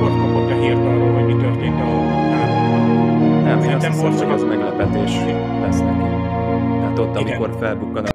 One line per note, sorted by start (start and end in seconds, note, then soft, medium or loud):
0.00 1.59 A#1 medium
0.00 0.53 F2 soft
0.00 1.59 A#2 medium
0.00 0.80 D#4 medium
0.00 1.46 F4 medium
0.00 1.46 A#4 medium
0.05 1.60 A#3 soft
0.05 1.63 C#4 medium
0.05 1.60 F4 soft
0.05 0.42 A#4 soft
0.05 1.60 A#4 soft
0.05 0.84 A#5 medium
0.44 1.60 A#4 soft
0.84 3.97 F4 medium
0.84 1.23 F4 medium
1.24 1.63 F4 medium
1.63 4.78 D#2 medium
1.63 4.83 D#3 medium
1.63 3.18 F#3 medium
1.63 2.41 A#3 soft
1.63 3.18 A#3 medium
1.63 2.43 D#4 medium
1.63 2.03 A#4 medium
1.63 3.18 G#5 medium
2.03 2.43 G#4 soft
2.42 3.69 A#2 soft
2.42 2.82 F#3 medium
2.42 3.98 A#3 medium
2.42 3.22 A#4 soft
2.82 3.22 F4 soft
3.21 3.99 F#3 medium
3.21 4.78 F#3 soft
3.21 3.99 A#3 soft
3.21 4.78 D#4 soft
3.21 4.00 D#4 soft
3.21 4.00 A#4 soft
3.21 3.81 F#5 medium
3.81 4.01 F5 medium
4.01 4.80 A#2 soft
4.01 4.42 G#3 soft
4.01 4.81 D#4 soft
4.01 4.80 F#4 soft
4.01 4.82 F#4 soft
4.01 4.83 B4 soft
4.01 4.82 D#5 medium
4.41 4.82 F#3 soft
4.82 8.06 A#1 soft
4.82 7.86 A#2 soft
4.82 7.86 A#3 soft
4.82 5.63 A#3 soft
4.82 7.90 C#4 soft
4.82 5.64 C#4 soft
4.82 7.90 F4 soft
4.82 7.90 A#4 soft
4.82 5.63 F#5 medium
5.64 6.97 F2 soft
5.64 7.74 A#3 soft
5.64 7.74 C#4 soft
5.64 7.29 F5 soft
6.47 8.06 A#3 soft
6.47 8.06 C#4 soft
6.47 8.06 A#4 soft